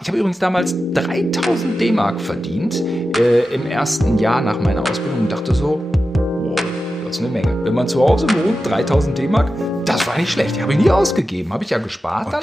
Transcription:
0.58 F3 C4 D#4 G4 G#4 A#4
1.21 F3 C4 D#4 G4 G#4 A#4
1.31 C5
1.44 clap
2.72 F3 C4 D#4 G4 G#4 A#4
3.15 clap
3.58 D#3 C#4 E4 G4
4.00 F3 D#4 G4 A#4 C5, kick
4.65 F3 D#4 G4 A#4 C5, kick
4.86 clap
5.51 kick
5.94 kick
6.15 F3 D#4 G4 A#4 C5, kick
6.58 clap
7.43 F3 A#3 C#4 G#4 A#4, kick
8.08 F3 C#4 G#4 C#5, kick
8.29 clap
8.93 kick
9.37 kick
9.58 F3 C#4 G#4 C#5
10.01 A#2 G#3 D4 C5, clap
10.43 A#2 G#3 D4 C5
10.86 F2 F3 G3 A#3 C#4 G4 A#4 C5, kick

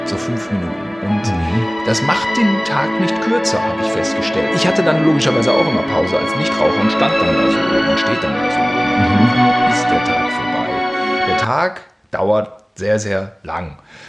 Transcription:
Already playing: B1 B2 G#3 D4 E4 D5 E5
0.11 B3
0.29 G#3
0.48 B3
0.67 D4
0.88 E4
1.07 D4 G#5
1.26 B3
1.46 A1 A2 A3 E4 B5
1.65 C#4
1.85 E4
2.03 A4
2.22 E4 C#5
2.41 C#4
2.60 A3
2.79 C#4
2.99 E4 A5
3.19 A4
3.38 E4
3.58 C#4
3.76 C#2 C#3 A3 E5
3.96 C#4
4.15 E4
4.32 A4
4.51 E4
4.70 C#4
4.89 A3
5.09 C#4
5.28 E4 C#6
5.47 A4
5.67 E4
5.86 C#4 B5
6.05 A1 A2 A3 C#4 E4 C#5 C#6
6.24 C#4
6.43 E4
6.61 A4
6.80 E4 E6
7.00 C#4
7.18 A3
7.36 C#4
7.56 E4 F#6
7.75 A4
7.94 E4
8.13 C#4 E6
8.33 B1 B2 B3 D4 F#5 D6
8.53 D4
8.72 F#4
8.92 D4
9.10 B3 C#6
9.29 D4
9.49 F#4
9.69 D4 B5
9.80 E6
9.86 B3 D6
10.08 D4
10.27 F#4 B5
10.47 D4
10.65 A1 A2 C#4 F#4 F#5 C#6

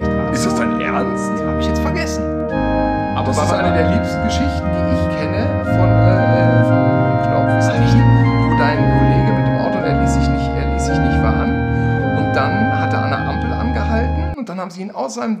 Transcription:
Already playing: G3 A#3 D#4 D#5
0.29 A#3
0.86 G3
1.41 D#2 D#3 A#3 D#4
1.97 D#4
2.51 G#1 G#2 C4 D#4 G#5
3.04 G2
3.57 F2 F5
4.10 D#2
4.62 F2 D#5
5.14 G2
5.65 A1 A2 C4 D#4 F5
6.17 A#2 G5
6.69 C3 F5
7.21 A2
7.47 G5
7.72 A#1 A#2 A#3 C#4 G#5
7.98 A#5
8.24 A#3 C6
8.50 A#5
8.76 C2 C3 G#3 D#4 G#5
9.29 C4
9.82 C#2 C#3 A#3 C#4 F5
10.35 C#2
10.89 D#2 D#3 A#3 C#4 G5
11.45 A#2
12.02 G#2 G#3 C4 G5
13.16 D#2 D#3 G#5
14.28 G#1 G#2

